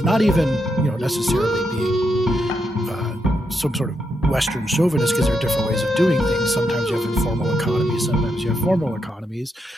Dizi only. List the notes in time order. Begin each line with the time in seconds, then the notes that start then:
0.06 A#4
0.23 C#5
0.30 C5
0.98 F#4
1.07 F4
1.30 A#4
1.79 F#4
2.26 F4
2.76 F4
4.97 A#4
5.21 C#5
5.46 C#5
5.71 C5
6.20 A#4
6.68 A#4
6.93 F4
7.42 A#4
7.66 F#4
7.90 F4
8.14 F4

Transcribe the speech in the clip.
Not even you know necessarily being uh, some sort of Western chauvinist because there are different ways of doing things. Sometimes you have informal economies, sometimes you have formal economies.